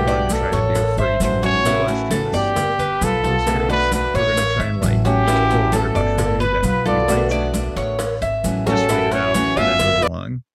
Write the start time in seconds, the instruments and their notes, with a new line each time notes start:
Already playing: upright bass B1, trumpet G4
0.07 nylon-string guitar D3 A3 B3 F#4, cuban tres D5, high conga, maracas
0.29 nylon-string guitar D3 A3 B3 F#4, cowbell, high conga, maracas
0.33 trumpet A4
0.52 upright bass A1, cuban tres C#5, cowbell, high conga, maracas
0.75 muted nylon-string guitar stroke, cowbell, high conga, maracas
0.97 upright bass G#1, trumpet C5, cuban tres E5, high conga, maracas
1.20 upright bass A1, nylon-string guitar E3 A3 C#4 F#4, trumpet C5, cowbell, high conga, maracas
1.42 nylon-string guitar A3 C#4 F#4, cuban tres C#5, trumpet C#5, cowbell, high conga, maracas
1.65 nylon-string guitar E3 A3 C#4 F#4, cuban tres E4, cowbell, high conga, maracas
1.87 nylon-string guitar A3 C#4 F#4, cowbell, high conga, maracas
2.11 nylon-string guitar E3 A3 C#4 F#4, cuban tres A4, cowbell, high conga, maracas
2.33 upright bass G1, trumpet G4, cuban tres D5, maracas
2.56 muted nylon-string guitar stroke, cowbell, high conga, low conga, maracas
2.79 cuban tres B4, high conga, low conga, maracas
3.01 upright bass B1, nylon-string guitar G3 B3 F4, trumpet A4, cowbell, high conga, maracas
3.23 nylon-string guitar B3 F4, cuban tres A4, high conga, maracas
3.46 nylon-string guitar B2 D3 A3 B3 F#4, cowbell, high conga, maracas
3.69 nylon-string guitar D3 A3 B3 F#4, trumpet B4, cuban tres D5, high conga, maracas
3.91 nylon-string guitar D3 A3 B3 F#4, trumpet B4, cowbell, high conga, maracas
4.14 upright bass A1, cuban tres C#5, trumpet C#5, cowbell, high conga, maracas
4.37 muted nylon-string guitar stroke, cowbell, high conga, maracas
4.59 upright bass G#1, cuban tres E5, high conga, maracas
4.82 upright bass A1, nylon-string guitar E3 A3 C#4 F#4, cowbell, high conga, maracas
5.04 nylon-string guitar A3 C#4 F#4, trumpet G4, cuban tres C#5, cowbell, high conga, maracas
5.26 nylon-string guitar E3 A3 C#4 F#4, cuban tres E4, cowbell, high conga, maracas
5.50 nylon-string guitar A3 C#4 F#4, cowbell, high conga, maracas
5.72 nylon-string guitar E3 A3 C#4 F#4, cuban tres A4, trumpet A4, cowbell, high conga, maracas
5.95 upright bass G1, cuban tres D5, maracas
6.18 muted nylon-string guitar stroke, cowbell, high conga, low conga, maracas
6.40 cuban tres B4, trumpet B4, high conga, low conga, maracas
6.62 upright bass B1, nylon-string guitar G3 B3 F4, trumpet B4, cowbell, high conga, maracas
6.85 nylon-string guitar B3 F4, cuban tres A4, trumpet D5, high conga, maracas
7.08 nylon-string guitar B2 D3 A3 B3 F#4, cowbell, high conga, maracas
7.30 nylon-string guitar D3 A3 B3 F#4, cuban tres D5, high conga, maracas
7.53 nylon-string guitar D3 A3 B3 F#4, cowbell, high conga, maracas
7.76 upright bass A1, cuban tres C#5, cowbell, high conga, maracas
7.99 muted nylon-string guitar stroke, cowbell, high conga, maracas
8.21 upright bass G#1, cuban tres E5, high conga, maracas
8.43 upright bass A1, nylon-string guitar E3 A3 C#4 F#4, cowbell, high conga, maracas
8.66 nylon-string guitar A3 C#4 F#4, trumpet A4, cuban tres C#5, cowbell, high bongo, high conga, maracas
8.88 nylon-string guitar E3 A3 C#4 F#4, cuban tres E4, cowbell, high conga, maracas
9.11 nylon-string guitar A3 C#4 F#4, trumpet C#5, cowbell, high conga, maracas
9.34 nylon-string guitar E3 A3 C#4 F#4, cuban tres C#5, cowbell, high conga, maracas
9.56 upright bass G1, nylon-string guitar A3 C#4 F#4, cuban tres F4, trumpet E5, maracas
9.79 muted nylon-string guitar stroke, cowbell, high conga, low conga, maracas
10.01 nylon-string guitar B3 F4, cuban tres B4, trumpet D5, high conga, maracas